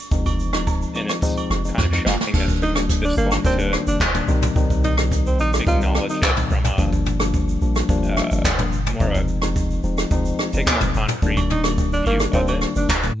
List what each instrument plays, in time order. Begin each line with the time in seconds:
0.11 sub bass F1, tine electric piano F3 G#3 C4 D#4, kick, shaker
0.26 kick, high agogo, shaker
0.39 shaker
0.53 sub bass D#1, tine electric piano F3 G#3 C4 D#4, cross-stick, high agogo, shaker
0.67 kick, low woodblock, shaker
0.82 shaker
0.95 tine electric piano F3 G#3 C4 D#4, high agogo, shaker
1.09 cross-stick, shaker
1.22 tine electric piano F3 G#3 C4 D#4, kick, shaker
1.37 high agogo, shaker
1.50 sub bass F1, cross-stick, shaker
1.65 tine electric piano F3 G#3 C4 D#4, shaker
1.78 sub bass F2, kick, snare, high agogo
1.93 tine electric piano F3 G#3 C4 D#4, snare
2.06 sub bass F1, snare, high agogo
2.21 snare
2.34 sub bass D#1, tine electric piano D#3 G3 A#3 D4, kick, crash
2.48 kick, shaker
2.62 tenor saxophone D#4, open hi-hat, shaker
2.75 tine electric piano D#3 G3 A#3 D4, cross-stick, shaker
2.89 kick, hi-hat pedal, shaker
3.04 tenor saxophone D4, shaker
3.17 sub bass G1, tine electric piano D#3 G3 A#3 D4, tenor saxophone A#3, shaker
3.31 cross-stick, shaker
3.44 sub bass D#1, tine electric piano D#3 G3 A#3 D4, tenor saxophone C4, kick, shaker
3.59 shaker
3.73 cross-stick, shaker
3.87 sub bass F1, tine electric piano D#3 G3 A#3 D4, tenor saxophone D4, shaker
4.00 sub bass D#1, kick, cross-stick, clap, shaker
4.14 tine electric piano D#3 G3 A#3 D4, mid tom, shaker
4.28 sub bass C2, tine electric piano D#3 G3 C4 D#4, shaker
4.42 mid tom, shaker
4.56 sub bass C2, tine electric piano D#3 G3 C4 D#4, kick, shaker
4.70 kick, shaker
4.84 tenor saxophone D#4, mid tom, open hi-hat, shaker
4.97 tine electric piano D#3 G3 C4 D#4, cross-stick, shaker
5.12 kick, hi-hat pedal, shaker
5.26 tenor saxophone C4, shaker
5.39 sub bass A#1, tine electric piano D#3 G3 C4 D#4, tenor saxophone D#4, shaker
5.53 cross-stick, shaker
5.67 sub bass C2, tine electric piano D#3 G3 C4 D#4, tenor saxophone F4, kick, shaker
5.81 shaker
5.95 cross-stick, open hi-hat, shaker
6.09 tine electric piano D#3 G3 C4 D#4, tenor saxophone D#4, shaker
6.22 sub bass C2, kick, cross-stick, clap, hi-hat pedal, shaker
6.37 tine electric piano D#3 G3 C4 D#4, mid tom, shaker
6.50 sub bass C2, shaker
6.64 mid tom, shaker
6.78 sub bass G1, tine electric piano F3 G3 A#3 D4, kick, shaker
6.93 kick, shaker
7.06 mid tom, shaker
7.20 tine electric piano F3 G3 A#3 D4, cross-stick, shaker
7.34 kick, shaker
7.49 shaker
7.62 sub bass A#1, tine electric piano F3 G3 A#3 D4, shaker
7.76 cross-stick, shaker
7.89 sub bass F1, tine electric piano F3 G3 A#3 D4, kick, shaker
8.03 shaker
8.17 cross-stick, open hi-hat, shaker
8.31 sub bass G1, tine electric piano F3 G3 A#3 D4, shaker
8.44 sub bass F1, kick, cross-stick, clap, hi-hat pedal, shaker
8.58 tine electric piano F3 G3 A#3 D4, mid tom, shaker
8.72 sub bass G1, shaker
8.86 mid tom, shaker
9.00 sub bass F1, tine electric piano F3 G#3 C4 D#4, kick, shaker
9.15 kick, shaker
9.28 shaker
9.42 tine electric piano F3 G#3 C4 D#4, cross-stick, shaker
9.56 kick, shaker
9.71 shaker
9.83 sub bass D#1, tine electric piano F3 G#3 C4 D#4, shaker
9.98 cross-stick, shaker
10.11 sub bass F1, tine electric piano F3 G#3 C4 D#4, kick, shaker
10.25 shaker
10.39 cross-stick, open hi-hat, shaker
10.53 sub bass F1, tine electric piano F3 G#3 C4 D#4, shaker
10.67 kick, cross-stick, clap, hi-hat pedal, shaker
10.81 sub bass F1, tine electric piano F3 G#3 C4 D#4, mid tom, shaker
10.94 sub bass F1, shaker
11.08 mid tom, shaker
11.22 sub bass D#1, tine electric piano D#3 G3 A#3 D4, kick, shaker
11.37 kick, high agogo, shaker
11.50 tenor saxophone D#4, mid tom, shaker
11.64 tine electric piano D#3 G3 A#3 D4, cross-stick, high agogo, shaker
11.78 kick, shaker
11.93 tenor saxophone D4, shaker
12.06 sub bass G1, tine electric piano D#3 G3 A#3 D4, tenor saxophone A#3, high agogo, shaker
12.20 cross-stick, shaker
12.33 sub bass D#1, tine electric piano D#3 G3 A#3 D4, tenor saxophone C4, kick, shaker
12.48 high agogo, shaker
12.61 cross-stick, open hi-hat, shaker
12.76 sub bass F1, tine electric piano D#3 G3 A#3 D4, tenor saxophone D4, shaker
12.89 sub bass D#1, kick, cross-stick, clap, hi-hat pedal, high agogo, low woodblock, shaker
13.03 tine electric piano D#3 G3 A#3 D4, mid tom, shaker